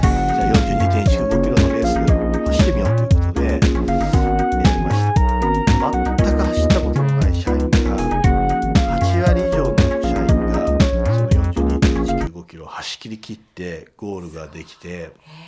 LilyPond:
<<
  \new Staff \with { instrumentName = "Soft synth lead" } { \time 4/4 \key fis \major \tempo 4 = 117 fis''4 eis''4 cis''4 cis''8 eis''8 | dis''4 cis''4 r4. eis''8 | fis''4 gis''4 ais''4. fis''8 | dis''4. r2 gis''8 |
fis''4 eis''4 cis''4 cis''8 eis''8 | dis''4 cis''4 r4. eis''8 | }
  \new Staff \with { instrumentName = "Tine electric piano" } { \time 4/4 \key fis \major << { <dis'' gis''>16 r2. r8. | r1 | r1 | r1 |
r1 | r1 | } \\ { <eis ais cis' gis'>4. r4 <ais cis' eis' gis'>8 <ais cis' eis' gis'>8 <ais cis' eis' gis'>8~ | <ais cis' eis' gis'>4 r4. <ais cis' eis' gis'>8 <ais cis' eis' gis'>4 | <b cis' fis' ais'>4. r4 <b cis' fis' ais'>8 <b cis' fis' ais'>4 | <b dis' eis' ais'>4. r4 <b dis' eis' b'>8 <b dis' eis' ais'>4 |
<eis ais cis' gis'>4. r4 <ais cis' eis' gis'>8 <ais cis' eis' gis'>8 <ais cis' eis' gis'>8~ | <ais cis' eis' gis'>4 r4. <ais cis' eis' gis'>8 <ais cis' eis' gis'>4 | } >> }
  \new Staff \with { instrumentName = "Clean electric guitar" } { \time 4/4 \key fis \major fis'16 r16 dis'16 r8. cis'16 r8. ais16 r8 cis'16 r16 dis'16 | ais16 r16 dis'16 r8. cis'16 r8. ais16 r8 cis'16 r16 dis'16 | gis16 r16 dis'16 r8. cis'16 r8. b16 r8 cis'16 r16 dis'16 | cis'16 r16 dis'16 r8. cis'16 r8. b16 r8 cis'16 r16 dis'16 |
fis'16 r16 dis'16 r8. cis'16 r8. ais16 r8 cis'16 r16 dis'16 | ais16 r16 dis'16 r8. cis'16 r8. ais16 r8 cis'16 r16 dis'16 | }
  \new Staff \with { instrumentName = "FM bass" } { \clef bass \time 4/4 \key fis \major fis,,8. gis,,16 r16 fis,,16 fis,8 ais,,8 fis,,8 fis,16 r16 ais,,16 a,,16 | ais,,8. cis,16 r16 ais,,16 ais,8 eis,8 cis,8 r16 ais,,16 fis,,16 g,,16 | gis,,8. b,,16 r16 gis,,16 gis,8 b,,8 gis,,8 gis,16 r16 b,,16 bis,,16 | cis,8. dis,16 r16 cis,16 cis8 eis,8 cis,8 r16 b,,16 e,,16 eis,,16 |
fis,,8. gis,,16 r16 fis,,16 fis,8 ais,,8 fis,,8 fis,16 r16 ais,,16 a,,16 | ais,,8. cis,16 r16 ais,,16 ais,8 eis,8 cis,8 r16 ais,,16 fis,,16 g,,16 | }
  \new DrumStaff \with { instrumentName = "Drums" } \drummode { \time 4/4 <cymc hh bd>8 hh16 hh16 <hc hh bd sn>8 hh16 hh16 <hh bd>16 hh16 hh16 hh16 <hc hh bd sn>16 hh16 hh16 hh16 | <hh bd>8 hh16 hh16 <hc hh bd sn>8 hh16 hh16 <hh bd>16 hh16 hh16 hh16 <hc hh bd sn>16 hh16 hh16 hh16 | <hh bd>8 hh16 hh16 <hc hh bd sn>8 hh16 hh16 <hh bd>16 hh16 hh16 hh16 <hc hh bd sn>16 hh16 hh16 hh16 | <hh bd>16 hh16 hh16 hh16 <hc hh bd sn>8 hh16 hh16 <hh bd>16 hh16 hh16 hh16 <hc hh bd sn>16 hh16 hho16 hh16 |
<hh bd>8 hh16 hh16 <hc hh bd sn>8 hh16 hh16 <hh bd>16 hh16 hh16 hh16 <hc hh bd sn>16 hh16 hh16 hh16 | <hh bd>8 hh16 hh16 <hc hh bd sn>8 hh16 hh16 <hh bd>16 hh16 hh16 hh16 <hc hh bd sn>16 hh16 hh16 hh16 | }
>>